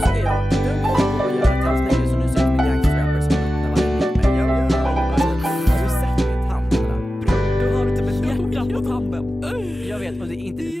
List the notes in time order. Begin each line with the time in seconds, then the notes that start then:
0.03 G1 G2 C5 F#5, kick, closed hi-hat
0.07 B4 E5
0.26 B4 G5
0.30 B4 D5
0.50 D3 G3 B3 D4 G4 B4, snare, closed hi-hat
0.84 A5
0.89 C5
0.95 D3 G3 B3 D4 B5, snare, closed hi-hat
0.99 G4 A4 D5
1.19 D5
1.23 F#4
1.42 C2 C3 B4 D5, kick, closed hi-hat
1.46 G4
1.65 C5 E5
1.70 G4 E5
1.89 B1 B2 E4 G4 C5, snare, closed hi-hat
2.35 C2 C3 E4 G4 C5 E5, snare, closed hi-hat
2.39 G4
2.59 A4 F#5
2.84 D2 D3 A4 E5, kick, closed hi-hat
3.10 D5
3.29 D3 A3 D4 F#4 A4 D5, snare, closed hi-hat
3.53 A5
3.75 D3 A3 D4 F#4 A4 D5 F#5, snare, closed hi-hat
3.99 D4 F#4 D5, snare
4.15 floor tom
4.23 C2 C3 G4 C5 D5 E5, kick, closed hi-hat
4.48 G4 E5
4.69 E3 G3 D4 E4 G4 C5 D5 E5, snare, closed hi-hat
4.85 B4 G5
4.96 B4 G5
5.12 G#5
5.17 E3 G3 D4 E4 C5 D5 A5, snare, closed hi-hat
5.44 B4 G5
5.67 B1 B2 C5 E5, kick, closed hi-hat
5.86 D#5
5.91 B4
5.98 D5
6.18 B2 G4 A4 B4, snare, closed hi-hat
6.71 A2 G4 A4 B4, snare, closed hi-hat
7.25 G1 G2 B2 D3 G4 B4 B5, kick, crash
7.29 G3 B3 G4 B4 D5